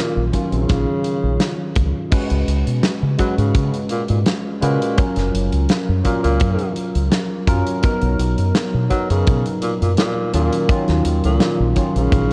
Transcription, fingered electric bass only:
0, 0, Header, 1, 3, 480
1, 0, Start_track
1, 0, Tempo, 714286
1, 1427, Time_signature, 4, 2, 24, 8
1, 8280, End_track
2, 0, Start_track
2, 0, Title_t, "Fingered electric bass"
2, 0, Program_c, 0, 33
2, 112, Note_on_c, 0, 34, 104
2, 200, Note_off_c, 0, 34, 0
2, 350, Note_on_c, 0, 34, 82
2, 438, Note_off_c, 0, 34, 0
2, 468, Note_on_c, 0, 34, 88
2, 566, Note_off_c, 0, 34, 0
2, 830, Note_on_c, 0, 34, 83
2, 918, Note_off_c, 0, 34, 0
2, 1184, Note_on_c, 0, 37, 96
2, 1284, Note_off_c, 0, 37, 0
2, 1553, Note_on_c, 0, 37, 89
2, 1640, Note_off_c, 0, 37, 0
2, 1664, Note_on_c, 0, 37, 89
2, 1764, Note_off_c, 0, 37, 0
2, 1793, Note_on_c, 0, 47, 86
2, 1880, Note_off_c, 0, 47, 0
2, 2033, Note_on_c, 0, 49, 101
2, 2120, Note_off_c, 0, 49, 0
2, 2271, Note_on_c, 0, 44, 88
2, 2359, Note_off_c, 0, 44, 0
2, 2383, Note_on_c, 0, 49, 91
2, 2484, Note_off_c, 0, 49, 0
2, 2753, Note_on_c, 0, 44, 85
2, 2840, Note_off_c, 0, 44, 0
2, 3107, Note_on_c, 0, 49, 82
2, 3206, Note_off_c, 0, 49, 0
2, 3473, Note_on_c, 0, 30, 92
2, 3560, Note_off_c, 0, 30, 0
2, 3587, Note_on_c, 0, 30, 88
2, 3686, Note_off_c, 0, 30, 0
2, 3715, Note_on_c, 0, 37, 93
2, 3801, Note_off_c, 0, 37, 0
2, 3956, Note_on_c, 0, 42, 102
2, 4041, Note_off_c, 0, 42, 0
2, 4195, Note_on_c, 0, 37, 88
2, 4281, Note_off_c, 0, 37, 0
2, 4306, Note_on_c, 0, 42, 95
2, 4405, Note_off_c, 0, 42, 0
2, 4672, Note_on_c, 0, 37, 83
2, 4760, Note_off_c, 0, 37, 0
2, 5022, Note_on_c, 0, 42, 83
2, 5123, Note_off_c, 0, 42, 0
2, 5391, Note_on_c, 0, 35, 94
2, 5479, Note_off_c, 0, 35, 0
2, 5505, Note_on_c, 0, 35, 92
2, 5605, Note_off_c, 0, 35, 0
2, 5633, Note_on_c, 0, 42, 88
2, 5720, Note_off_c, 0, 42, 0
2, 5875, Note_on_c, 0, 47, 101
2, 5961, Note_off_c, 0, 47, 0
2, 6116, Note_on_c, 0, 42, 93
2, 6201, Note_off_c, 0, 42, 0
2, 6231, Note_on_c, 0, 47, 95
2, 6328, Note_off_c, 0, 47, 0
2, 6598, Note_on_c, 0, 42, 81
2, 6682, Note_off_c, 0, 42, 0
2, 6948, Note_on_c, 0, 39, 81
2, 7046, Note_off_c, 0, 39, 0
2, 7317, Note_on_c, 0, 39, 95
2, 7402, Note_off_c, 0, 39, 0
2, 7428, Note_on_c, 0, 39, 93
2, 7526, Note_off_c, 0, 39, 0
2, 7555, Note_on_c, 0, 37, 90
2, 7641, Note_off_c, 0, 37, 0
2, 7795, Note_on_c, 0, 34, 104
2, 7881, Note_off_c, 0, 34, 0
2, 8035, Note_on_c, 0, 34, 92
2, 8121, Note_off_c, 0, 34, 0
2, 8145, Note_on_c, 0, 34, 97
2, 8245, Note_off_c, 0, 34, 0
2, 8280, End_track
3, 0, Start_track
3, 0, Title_t, "Muted fingered electric bass strokes"
3, 1425, Note_on_c, 9, 29, 44
3, 1492, Note_off_c, 9, 29, 0
3, 3348, Note_on_c, 9, 29, 42
3, 3415, Note_off_c, 9, 29, 0
3, 5266, Note_on_c, 9, 29, 43
3, 5334, Note_off_c, 9, 29, 0
3, 7184, Note_on_c, 9, 29, 42
3, 7251, Note_off_c, 9, 29, 0
3, 8280, End_track
0, 0, End_of_file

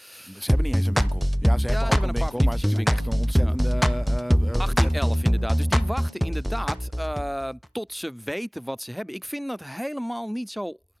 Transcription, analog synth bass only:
0, 0, Header, 1, 2, 480
1, 0, Start_track
1, 0, Key_signature, 6, "major"
1, 0, Tempo, 476190
1, 500, Time_signature, 4, 2, 24, 8
1, 9528, End_track
2, 0, Start_track
2, 0, Title_t, "Analog synth bass"
2, 0, Program_c, 0, 38
2, 500, Note_on_c, 0, 30, 100
2, 697, Note_off_c, 0, 30, 0
2, 741, Note_on_c, 0, 42, 99
2, 938, Note_off_c, 0, 42, 0
2, 980, Note_on_c, 0, 30, 99
2, 1178, Note_off_c, 0, 30, 0
2, 1220, Note_on_c, 0, 30, 77
2, 1418, Note_off_c, 0, 30, 0
2, 1459, Note_on_c, 0, 37, 96
2, 1657, Note_off_c, 0, 37, 0
2, 1700, Note_on_c, 0, 30, 100
2, 1898, Note_off_c, 0, 30, 0
2, 1940, Note_on_c, 0, 30, 94
2, 2137, Note_off_c, 0, 30, 0
2, 2180, Note_on_c, 0, 30, 83
2, 2279, Note_off_c, 0, 30, 0
2, 2420, Note_on_c, 0, 32, 100
2, 2618, Note_off_c, 0, 32, 0
2, 2660, Note_on_c, 0, 44, 100
2, 2857, Note_off_c, 0, 44, 0
2, 2900, Note_on_c, 0, 32, 96
2, 3098, Note_off_c, 0, 32, 0
2, 3140, Note_on_c, 0, 32, 83
2, 3337, Note_off_c, 0, 32, 0
2, 3380, Note_on_c, 0, 39, 94
2, 3578, Note_off_c, 0, 39, 0
2, 3620, Note_on_c, 0, 32, 100
2, 3818, Note_off_c, 0, 32, 0
2, 3860, Note_on_c, 0, 32, 94
2, 4058, Note_off_c, 0, 32, 0
2, 4099, Note_on_c, 0, 32, 82
2, 4198, Note_off_c, 0, 32, 0
2, 4340, Note_on_c, 0, 39, 104
2, 4538, Note_off_c, 0, 39, 0
2, 4579, Note_on_c, 0, 27, 100
2, 4777, Note_off_c, 0, 27, 0
2, 4820, Note_on_c, 0, 39, 104
2, 5018, Note_off_c, 0, 39, 0
2, 5060, Note_on_c, 0, 39, 83
2, 5257, Note_off_c, 0, 39, 0
2, 5300, Note_on_c, 0, 34, 98
2, 5498, Note_off_c, 0, 34, 0
2, 5541, Note_on_c, 0, 39, 99
2, 5738, Note_off_c, 0, 39, 0
2, 5779, Note_on_c, 0, 39, 93
2, 5977, Note_off_c, 0, 39, 0
2, 6020, Note_on_c, 0, 39, 80
2, 6119, Note_off_c, 0, 39, 0
2, 6259, Note_on_c, 0, 35, 105
2, 6457, Note_off_c, 0, 35, 0
2, 6500, Note_on_c, 0, 30, 101
2, 6698, Note_off_c, 0, 30, 0
2, 6739, Note_on_c, 0, 35, 97
2, 6937, Note_off_c, 0, 35, 0
2, 6981, Note_on_c, 0, 35, 80
2, 7178, Note_off_c, 0, 35, 0
2, 7219, Note_on_c, 0, 30, 102
2, 7417, Note_off_c, 0, 30, 0
2, 7461, Note_on_c, 0, 35, 79
2, 7658, Note_off_c, 0, 35, 0
2, 7700, Note_on_c, 0, 35, 83
2, 7799, Note_off_c, 0, 35, 0
2, 7941, Note_on_c, 0, 35, 101
2, 8138, Note_off_c, 0, 35, 0
2, 9528, End_track
0, 0, End_of_file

